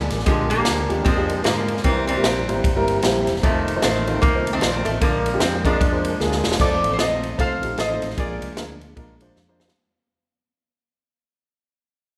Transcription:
Already playing: D3 G#3 A#3 D4 F4 G#4 A#4 D5 G#5
0.10 A1, snare, ride
0.19 snare
0.26 A#1 D3 F3 G#3 A#3 D4 F4 G4, kick, ride
0.50 D3 F3 A#3, ride
0.57 G#3 A#3 D4 F4 G4
0.65 D2, snare, ride
0.89 D#2 G#3 A#3 D4 F4 G4, ride
1.05 F2 A#2 F3 G#3 C4, kick, ride
1.17 G#3 A#3 D4 F4 G4
1.29 ride
1.44 G#2 D3 F3 G#3 A#3 D4 F4 A#4, snare, ride
1.68 ride
1.77 snare
1.84 C2 C3 E3 G3 A#3 C4 E4 G4 A#4 C5 E5 A#5, kick, ride
2.07 E3 G3 C4, ride
2.17 G3 A#3 C4 E4 A#4
2.24 A#1, snare, ride
2.48 G#1 G3 A#3 C4 E4 C5, ride
2.64 G1, kick, ride
2.76 G3 A#3 C4 E4 A#4
2.88 ride
3.02 A#1 G3 A#3 C4 E4 G4, snare, ride
3.27 E1, snare, ride
3.36 snare
3.43 F1 C3 D#3 A3 C4 D#4 F4 C5 D#5 A5, kick, ride
3.68 ride
3.76 A3 C4 D#4 F4 C5
3.82 A1 D#3 A3 C4, snare, ride
4.07 A3 C4 D#4 F4 C5, ride
4.22 C2 D#3 A#3, kick, ride
4.35 A3 C4 D#4 F4 C5
4.47 ride
4.53 D#3 A3 C4
4.61 A#1 A3 C4 D#4 F4 D5, snare, ride
4.85 A1 A3, ride
5.01 A#1 A#2 D3 F3 G#3 A#3 D4 F4 A#4 D5 G#5, kick, ride
5.26 ride
5.33 G#3 A#3 D4 F4 G4
5.40 F2 C4, snare, ride
5.65 F3 G#3 A#3 D4 F4 A#4, kick, ride
5.81 F2, kick, ride
5.92 G#3 A#3 D4 F4 C5
6.05 ride
6.20 D2 G#3 A#3 D4 F4 G#4, snare
6.32 snare
6.44 E1, snare
6.52 snare
6.59 F1 F3 A3 C4 D#4 F4 A4 C5 D5, kick, crash
6.84 A1, ride
6.93 C5
6.98 A#1 A3 C4 D#4 F4 A4 C5 D#5, snare, ride
7.23 ride
7.37 C2 A3 C4 D#4 F4 A4 C5 F5, kick, ride
7.62 A#1 A3 C4 D#4 F4 G4, ride
7.78 A1 A4 C5 D#5, snare, ride
7.89 A3 C4 D#4 F4 C5
8.02 A1, snare, ride
8.10 snare
8.17 A#1 A#2 G#3 A#3 D4 F4 G#4 A#4 D5, kick, ride
8.42 C2, ride
8.57 D2 G#3 A#3 D4 F4 A#4, snare, ride
8.81 ride
8.96 A#1 G#3 A#3 D4 F4 A#4, kick, ride
9.21 G#3 A#3 D4 F4 C5, ride
9.36 F2, snare
9.48 G#3 A#3 D4 F4 C5
9.60 snare
9.68 snare

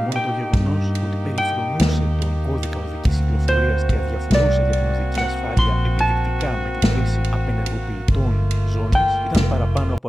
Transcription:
Already playing: A#2 A#3 D#4 G4 F5
0.12 ride
0.16 G5
0.53 G2, kick, snare, ride
0.95 ride
1.37 G5, ride
1.79 D#2, snare, ride
2.22 ride
2.63 ride
3.05 D2 C4 F#4, kick, ride
3.48 C5, ride
3.89 kick, ride
4.31 C2, snare, ride
4.35 D5
4.73 ride
5.15 F#5, snare, ride
5.57 A#1 C6, kick, snare, ride
5.99 A5, ride
6.41 ride
6.82 A1, snare, ride
7.24 ride
7.66 ride
8.08 G1 A3 A#3 F4, kick, ride
8.51 ride
8.92 G5, kick, ride
9.34 F1, snare, ride
9.77 ride

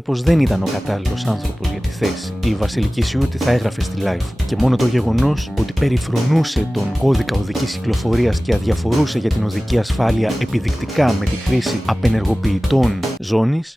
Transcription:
0.27 D2, kick, closed hi-hat
0.35 A1
0.47 kick, snare, closed hi-hat
0.65 A1, snare, closed hi-hat
0.85 D3, closed hi-hat
1.05 B2, kick, snare, closed hi-hat
1.25 closed hi-hat
1.34 D3
1.44 A1, kick, closed hi-hat
1.64 D3, kick, closed hi-hat
1.74 A1
1.84 kick, closed hi-hat
2.03 D2, snare, closed hi-hat
2.23 F#2, closed hi-hat
2.43 A1, kick, snare, closed hi-hat
2.52 D2
2.62 kick, closed hi-hat
2.72 A#1
2.82 kick, closed hi-hat
3.01 A1, kick, closed hi-hat
3.11 E2
3.21 kick, closed hi-hat
3.40 E2, snare, closed hi-hat
3.61 A2, closed hi-hat
3.80 F#2, kick, snare, closed hi-hat
4.00 closed hi-hat
4.10 A2
4.20 A1, kick, closed hi-hat
4.39 C2, kick, closed hi-hat
4.49 G2
4.60 kick, closed hi-hat
4.79 C2, snare, closed hi-hat
4.98 E2, closed hi-hat
5.18 G2, kick, closed hi-hat
5.28 C2
5.38 kick, closed hi-hat
5.47 G2
5.57 kick, snare, closed hi-hat
5.77 D2, kick, closed hi-hat
5.88 A1
5.97 kick, closed hi-hat
6.16 A1, snare, closed hi-hat
6.36 D3, closed hi-hat
6.56 B2, kick, closed hi-hat
6.76 snare, closed hi-hat
6.85 D3
6.95 A1, kick, closed hi-hat
7.14 D3, kick, closed hi-hat
7.25 A1
7.34 kick, closed hi-hat
7.54 D2, snare, closed hi-hat
7.73 F#2, closed hi-hat
7.93 A1, kick, closed hi-hat
8.03 D2
8.13 kick, snare, closed hi-hat
8.22 E2
8.33 kick, closed hi-hat
8.52 A1, kick, closed hi-hat
8.61 E2
8.72 kick, closed hi-hat
8.90 E2, snare, closed hi-hat
9.09 A2, closed hi-hat
9.31 F#2, kick, closed hi-hat
9.51 snare, closed hi-hat
9.59 A2
9.70 B1, kick, closed hi-hat
9.90 C2, kick, closed hi-hat
9.98 G2
10.09 kick, closed hi-hat
10.28 C2, snare, closed hi-hat
10.48 C2, closed hi-hat
10.68 C#2, kick, snare
10.78 C#2
10.88 snare
10.98 F2
11.08 snare
11.27 F#2, kick, crash
11.46 F#3, kick, snare, closed hi-hat
11.65 A2, snare, closed hi-hat
11.85 F#2, closed hi-hat
12.05 C#2, kick, closed hi-hat
12.25 F#2, kick, closed hi-hat
12.44 F#2, kick, closed hi-hat
12.63 G#2, kick, closed hi-hat
12.83 G#2, kick, closed hi-hat
13.03 C3, snare, closed hi-hat

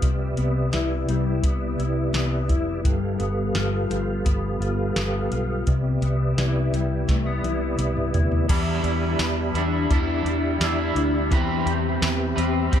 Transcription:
Already playing: B3 G4 B4
0.02 C2 C3 D5 E5, kick, closed hi-hat
0.37 C2 B3, closed hi-hat
0.72 C2 E4, snare, closed hi-hat
1.08 C2 G3, closed hi-hat
1.43 C2 B3, kick, closed hi-hat
1.78 C2 E4, closed hi-hat
2.13 C2 B3, snare, closed hi-hat
2.49 F1 E4, kick, closed hi-hat
2.84 G1 G2 G3 G4 A4 F5, kick, closed hi-hat
3.19 G1 B3, closed hi-hat
3.54 G1 F4, snare, closed hi-hat
3.90 G1 F3, closed hi-hat
4.25 G1 B3, kick, closed hi-hat
4.60 G1 F4, closed hi-hat
4.96 G1 B3, snare, closed hi-hat
5.31 B1 F4, closed hi-hat
5.67 C2 C3 B4 D5 E5, kick, closed hi-hat
6.02 C2 B3, closed hi-hat
6.38 C2 E4, snare, closed hi-hat
6.73 C2 G3, closed hi-hat
7.08 C2 A3, kick, snare, closed hi-hat
7.26 B3
7.43 C2 E4, closed hi-hat, high tom
7.79 C2 B3, closed hi-hat, mid tom
7.97 mid tom
8.14 D2 E4, closed hi-hat, floor tom
8.32 floor tom
8.49 E2 E3 G3 B3 D4 E4 G4 B4 D5 E5 B5, kick, closed hi-hat, crash
8.84 E2 E4, closed hi-hat
9.19 E2 B4, snare, closed hi-hat, tambourine
9.54 E2 G3 B3 D4 E4, closed hi-hat
9.89 E2 G3 B3 D4 E4, kick, closed hi-hat
10.24 E2 D4, closed hi-hat
10.60 E2 G3 B3 D4 E4, snare, closed hi-hat, tambourine
10.95 D2 D4, closed hi-hat
11.30 E2 E3 G3 C4 G4 B4, kick, closed hi-hat
11.65 E2 G4, closed hi-hat
12.01 E2 B4, snare, closed hi-hat, tambourine
12.36 E2 G3 C4 G4 B4, closed hi-hat
12.71 E2 G3 C4 G4 B4, kick, closed hi-hat

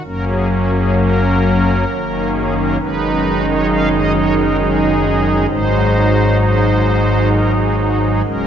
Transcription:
0.04 F#1 F#2 F#3 A#3 C#4 A#4
0.28 G#4
0.51 F#4
0.75 G#4
0.99 A#4
1.90 F#1 F#2 D#3 A#3 C#4
2.35 G#4
2.57 A#4
2.79 F#1 F#2 D#3 G#3 D#4 B4
3.48 C#5
3.69 F5
3.93 D#5
4.15 C#5
4.37 A#4
4.59 G#4
5.50 G#1 G#2 F#3 G#3 D#4 C5
6.40 C5
7.32 A#4
7.56 G#4
7.78 F#4
8.02 G#4
8.24 C#1 C#2 F#3 G#3 C#4 A#4

